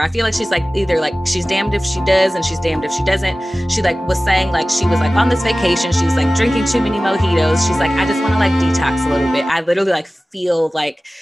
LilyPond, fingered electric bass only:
\new Staff \with { instrumentName = "Fingered electric bass" } { \clef bass \time 9/8 \key f \major \tempo 4. = 76 f,,4 c,4 f,,4 c,4. | f,,4 c,4 f,,4 c,4. | f,4 c,4 f,4 c,4. | f,4 c,4 f,4 c,4. | }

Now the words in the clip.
I feel like she's like either like she's damned if she does and she's damned if she doesn't. She like was saying like she was like on this vacation. She was like drinking too many mojitos. She's like i just want to like detox a little bit. I literally like feel like